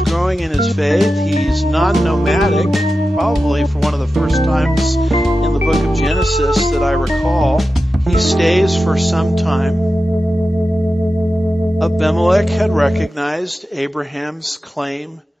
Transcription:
Already playing: D2
0.06 snare, hi-hat pedal, ride
0.38 D2, ride
0.54 G2, kick, ride
0.59 A#3
0.91 D4
1.01 snare, hi-hat pedal, ride
1.32 ride
1.36 D#4
1.48 D2, kick
1.82 F4
1.94 F3 A#3 D4, snare, hi-hat pedal, ride
2.26 G4, ride
2.41 G2, kick, ride
2.65 D4
2.73 D#4, snare, ride
2.88 hi-hat pedal
3.20 F2 D4, ride
3.35 D2, kick, ride
3.82 snare, hi-hat pedal, ride
4.14 E3 A#3 D4, ride
4.29 C2, kick, ride
4.33 C4
4.65 E4
4.77 snare, hi-hat pedal, ride
5.11 A#3 D4 F4
5.25 G1, kick, ride
5.61 G4
5.73 E3 A#3 D4, snare, hi-hat pedal, ride
5.98 G4
6.06 ride
6.11 A4
6.22 F1, kick, ride
6.56 F4, snare, ride
6.72 hi-hat pedal
7.07 D#4, snare, ride
7.23 C2
7.41 mid tom
7.58 snare
7.75 floor tom, hi-hat pedal
7.94 floor tom
8.06 F3
8.13 F2 A3, kick, crash
8.24 D#4
8.31 G4

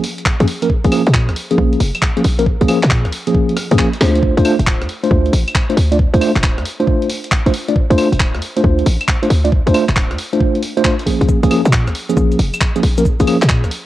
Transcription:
0.04 open hi-hat
0.18 closed hi-hat
0.26 kick, clap
0.40 F2 F3 A#3 C#4 G#4, closed hi-hat
0.48 open hi-hat
0.62 F3 A#3 C#4 A#4, closed hi-hat
0.70 kick
0.84 A#1 F3 A#3 C#4 G#4, closed hi-hat
0.92 F3 A#3 C#4 G#4, open hi-hat, claves
1.07 A#2, closed hi-hat
1.14 kick, clap
1.29 C#2, cross-stick, closed hi-hat
1.36 open hi-hat
1.51 F3 A#3 C#4 G#4, closed hi-hat
1.58 A#1, kick
1.73 closed hi-hat
1.80 F1, open hi-hat
1.95 closed hi-hat, claves
2.02 kick, clap
2.17 F3 A#3 C#4 G#4, closed hi-hat
2.24 A#1, open hi-hat
2.39 F3 A#3 C#4 A#4, closed hi-hat
2.46 kick
2.61 A#1 F3 A#3 C#4 G#4, closed hi-hat
2.68 F3 A#3 C#4 G#4, open hi-hat, claves
2.83 A#2, clap, closed hi-hat
2.90 kick, clap
3.05 C#2, cross-stick, closed hi-hat
3.12 open hi-hat
3.27 F3 A#3 C#4 G#4, closed hi-hat
3.35 kick
3.49 closed hi-hat
3.57 cross-stick, open hi-hat
3.71 F2 F3 A#3 C#4 G#4, closed hi-hat
3.79 F3 A#3 C#4 G#4, kick, clap
3.93 closed hi-hat
4.01 D2 A3 D4 F4 C5, snare, open hi-hat
4.15 closed hi-hat
4.23 kick
4.37 D2 A3 D4 F4 C5, closed hi-hat
4.45 A3 D4 F4 C5, open hi-hat, claves
4.59 D1, closed hi-hat
4.67 kick, clap
4.81 F2, cross-stick, closed hi-hat
4.89 open hi-hat
5.04 A3 D4 F4 C5, closed hi-hat
5.11 D2, kick
5.26 closed hi-hat
5.33 A1, open hi-hat
5.48 closed hi-hat, claves
5.55 kick, clap
5.70 A3 D4 F4 C5, closed hi-hat
5.77 D2, open hi-hat
5.92 A3 D4 F4 D5, closed hi-hat
5.99 kick
6.14 D2 A3 D4 F4 C5, closed hi-hat
6.21 A3 D4 F4 C5, open hi-hat, claves
6.36 D1, clap, closed hi-hat
6.43 kick, clap
6.58 F2, cross-stick, closed hi-hat
6.66 open hi-hat
6.80 A3 D4 F4 C5, closed hi-hat
6.87 kick
7.02 closed hi-hat
7.10 open hi-hat
7.24 closed hi-hat
7.32 kick, clap
7.46 A1 A3 D4 F4 C5, closed hi-hat
7.54 open hi-hat
7.68 A3 D4 F4 D5, closed hi-hat
7.76 kick
7.90 D2 A3 D4 F4 C5, closed hi-hat
7.98 A3 D4 F4 C5, open hi-hat, claves
8.12 D1, closed hi-hat
8.20 kick, clap
8.34 F2, cross-stick, closed hi-hat
8.42 open hi-hat
8.57 A3 D4 F4 C5, closed hi-hat
8.64 D2, kick
8.79 closed hi-hat
8.86 A1, open hi-hat
9.01 closed hi-hat, claves
9.08 kick, clap
9.23 A3 D4 F4 C5, closed hi-hat
9.30 D2, open hi-hat
9.45 A3 D4 F4 D5, closed hi-hat
9.52 kick
9.67 D2 A3 D4 F4 C5, closed hi-hat
9.74 A3 D4 F4 C5, open hi-hat, claves
9.89 D1, clap, closed hi-hat
9.96 kick, clap
10.11 F2, cross-stick, closed hi-hat
10.18 open hi-hat
10.33 A3 D4 F4 C5, closed hi-hat
10.40 kick
10.55 closed hi-hat
10.63 open hi-hat
10.77 A3 D4 F4 C5, closed hi-hat
10.85 A3 D4 F4 C5, kick, clap
10.99 closed hi-hat
11.06 F3 A#3 C#4 G#4, kick, open hi-hat
11.21 A#1, closed hi-hat
11.29 kick, shaker
11.43 A#1 F3 A#3 C#4 G#4, closed hi-hat, shaker
11.51 F3 A#3 C#4 G#4, open hi-hat, claves
11.65 A#2, closed hi-hat, shaker
11.73 kick, clap, shaker
11.87 C#2, cross-stick, closed hi-hat, shaker
11.95 open hi-hat
12.09 F3 A#3 C#4 G#4, closed hi-hat, shaker
12.17 A#1, kick, shaker
12.32 closed hi-hat, shaker
12.39 F1, open hi-hat
12.54 closed hi-hat, claves, shaker
12.61 kick, clap, shaker
12.76 F3 A#3 C#4 G#4, closed hi-hat, shaker
12.83 A#1, open hi-hat
12.98 F3 A#3 C#4 A#4, closed hi-hat, shaker
13.05 kick, shaker
13.20 A#1 F3 A#3 C#4 G#4, closed hi-hat, shaker
13.27 F3 A#3 C#4 G#4, open hi-hat, claves
13.42 A#2, clap, closed hi-hat, shaker
13.49 kick, clap, shaker
13.64 C#2, cross-stick, closed hi-hat, shaker
13.71 open hi-hat

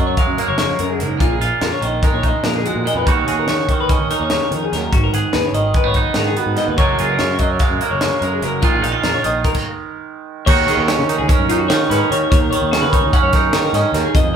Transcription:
Already playing: F#2 F#3 F4
0.07 C#5
0.17 G#3 F5, kick, closed hi-hat
0.27 F#2
0.38 A#3 A#4, closed hi-hat
0.48 F#1 C#5
0.58 F2 C#5, snare, closed hi-hat
0.79 F#2 A#4, closed hi-hat
0.90 G#4
0.99 F#1 G#2 A#4, closed hi-hat
1.19 A#1 A#2 F4, kick, closed hi-hat
1.30 G#4
1.40 A#1 F4 F5, closed hi-hat
1.61 F2 A#4, snare, closed hi-hat
1.73 C#5
1.82 A#1 D#3 D#5, closed hi-hat
2.03 G#3 A#4, kick, closed hi-hat
2.12 A#1 C#5
2.23 D#4 D#5, kick, closed hi-hat
2.43 F2 A#2 A#4, snare, closed hi-hat
2.56 G#4
2.66 G#3 F#4, closed hi-hat
2.75 A#2
2.85 A#2 D#5, closed hi-hat
2.95 F2 B4
3.06 D#2 D#3 C#4 D#4 F#4 C#5, kick, closed hi-hat
3.26 D#2 F#4 G#4, closed hi-hat
3.39 A#4
3.47 D#3 C#5, snare, closed hi-hat
3.68 D#3 D#5, kick, closed hi-hat
3.81 B4
3.89 C#4 D#5, kick, closed hi-hat
3.99 D#3
4.11 D#4 A#4, closed hi-hat
4.20 D#2 C#5
4.30 D#2 C#5, snare, closed hi-hat
4.51 F2 D#3 A#4, closed hi-hat
4.63 G#4
4.72 D#2 F#2 A#4, snare, closed hi-hat
4.93 G#1 G#2 F#4, kick, closed hi-hat
5.04 A#4
5.13 G#1 G#4 F#5, closed hi-hat
5.33 D#2 B4, snare, closed hi-hat
5.45 C#5
5.53 G#1 D#3 D#5, closed hi-hat
5.74 G#3 B4, kick, closed hi-hat
5.84 G#1 B3 C#5
5.94 D#4 D#5, kick, closed hi-hat
6.14 G#2 D#3 A#4, snare, closed hi-hat
6.27 G#4
6.37 B3 F#4, closed hi-hat
6.46 G#2
6.56 G#2 D#5, snare, closed hi-hat
6.68 D#2 B4
6.77 F#1 F#2 F#3 G#3 A#3 F4 C#5, kick, closed hi-hat
6.98 F#1 F4 G#4, closed hi-hat
7.10 A#4
7.19 F#2 C#5, snare, closed hi-hat
7.39 F#2 F#3 D#5, kick, closed hi-hat
7.50 C#5
7.59 G#3 F5, kick, snare, closed hi-hat
7.70 F#2
7.81 A#3 A#4, closed hi-hat
7.91 F#1 C#5
8.01 C#3 C#5, snare, closed hi-hat
8.21 F#2 G#3 A#4, closed hi-hat
8.33 G#4
8.42 F#1 F#2 A#4, closed hi-hat
8.62 A#1 A#2 D#3 G#3 D#4 F4, kick, closed hi-hat
8.74 G#4
8.82 A#1 D#4 F5, closed hi-hat
8.92 F4
9.03 F2 A#4, snare, closed hi-hat
9.14 C#5
9.23 A#1 D#3 D#5, closed hi-hat
9.44 A#4, kick, closed hi-hat
9.54 kick, crash
10.46 D#2 D#3 C#4 D#4 F#4 C#5, kick, crash
10.67 D#3 G#4, snare, closed hi-hat
10.77 D#2 A#4
10.88 C#4 C#5, snare, closed hi-hat
10.99 D#3
11.08 D#4 A#4, closed hi-hat
11.18 D#2 G#4
11.28 C#4 A#4, kick, closed hi-hat
11.39 F#2
11.49 D#4 F4, closed hi-hat
11.58 F#4
11.68 D#3 C#5, snare, closed hi-hat
11.90 G#2 C#4 B4, snare, closed hi-hat
11.99 A#4
12.11 D#2 D#3 C#5, closed hi-hat
12.31 D#2 C#5, kick, closed hi-hat
12.41 A#4
12.51 D#3 C#5, closed hi-hat
12.62 D#2
12.71 C#4 F#4, snare, closed hi-hat
12.81 D#3 B4
12.93 D#4 C#5, kick, closed hi-hat
13.01 D#2
13.13 C#4 F#5, kick, closed hi-hat
13.23 F#2 C#5
13.33 D#4 A#4, kick, snare, closed hi-hat
13.53 D#3 C#5, snare, closed hi-hat
13.65 A#4
13.73 G#2 C#4 D#5, snare, closed hi-hat
13.92 D#2 A#4, snare, closed hi-hat
14.04 G#4
14.15 F2 D#5, kick, closed hi-hat

